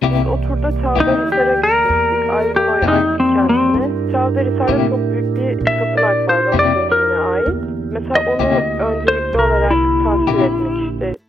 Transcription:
X:1
M:12/8
L:1/8
Q:3/8=64
K:Cmix
V:1 name="Electric slide guitar"
z3 _E G B3 G E C C | z6 e d c d B2 | z2 _e3 c B =E4 z |]
V:2 name="Tonewheel organ"
[E,B,Gd]12 | [DEGB]12 | [D,B,EG]12 |]
V:3 name="Clean electric guitar"
[C,B,EG] z2 [C,B,EG] z4 z [C,B,EG] z2 | z3 [C,B,EG] z4 z [C,B,EG] z2 | z3 [C,B,EG] z4 z [C,B,EG] z2 |]
V:4 name="Upright bass" clef=bass
C,,3 D,,3 E,,3 F,,3 | G,,3 A,,3 B,,3 F,,3 | E,,3 D,,3 C,,3 B,,,3 |]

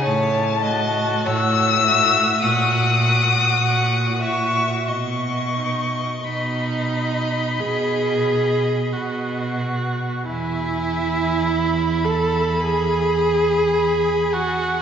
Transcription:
X:1
M:4/4
L:1/8
Q:1/4=50
K:E
V:1 name="Violin"
a2 e'2 d'3 c' | c'2 b4- b z | e3 a g3 f |]
V:2 name="Violin"
c d c e f2 f e | d6- d z | g2 b4 b g |]
V:3 name="Viola"
z F2 F F F2 F | z D D2 G2 F2 | E3 A G3 F |]
V:4 name="Cello" clef=bass
A,,2 A,,2 ^A,,2 A,,2 | B,,2 B,,2 B,,2 B,,2 | E,,8 |]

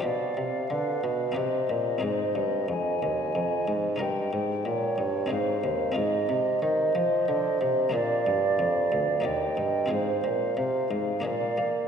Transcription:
X:1
M:3/4
L:1/8
Q:1/4=91
K:Ablyd
V:1 name="Recorder"
f4 e2 | e2 a4 | g3 z f2 | [K:Fdor] e2 e4 |
f4 g2 | f4 f z |]
V:2 name="Flute"
d2 =B2 c2 | c2 e4- | e z _d2 c2 | [K:Fdor] e2 c4 |
d4 e2 | c2 c z d2 |]
V:3 name="Harpsichord"
[DFG]4 [CEG]2 | [CEA]6 | [_DEB]4 [CEA]2 | [K:Fdor] [CEF]6 |
[B,DA]4 [B,EG]2 | [CFA]4 [B,DA]2 |]
V:4 name="Harpsichord" clef=bass
=B,, C, D, B,, C, _B,, | A,, G,, F,, E,, F,, A,, | G,, A,, B,, G,, A,, E,, | [K:Fdor] A,, C, E, F, D, C, |
B,, G,, F,, D,, E,, G,, | A,, B,, C, A,, B,, B, |]
V:5 name="Bassoon" clef=bass
=B,, C, D, B,, C, _B,, | A,, G,, F,, E,, F,, A,, | G,, A,, B,, G,, A,, E,, | [K:Fdor] A,, C, E, F, D, C, |
B,, G,, F,, D,, E,, G,, | A,, B,, C, A,, B,, B, |]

